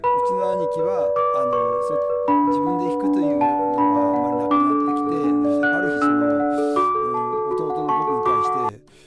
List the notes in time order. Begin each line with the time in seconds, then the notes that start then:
0.04 B4 B5
0.23 B4
0.41 D5
0.60 B4
0.79 B4
0.97 D5
1.16 B4 D6
1.34 D5
1.53 B4 C#6
1.72 B4
1.91 D5
2.10 B4
2.28 D4 B5
2.47 B4
2.67 F#5
2.85 B4
3.04 D4
3.22 D5
3.41 F#5 A5
3.59 B4
3.78 D4 B5
3.96 D5
4.14 F#5
4.32 B4
4.51 D4 D6
4.70 A4
4.87 F#5
5.07 A4
5.24 D4
5.44 D5
5.63 F#5 F#6
5.83 A4
6.02 D4 E6
6.21 D5
6.40 F#5
6.58 A4
6.76 F#4 D6
6.95 A4
7.14 A5
7.33 A4
7.51 F#4
7.70 F#5
7.88 A5 C#6
8.07 A4
8.26 F#4 D6
8.45 F#5
8.64 A5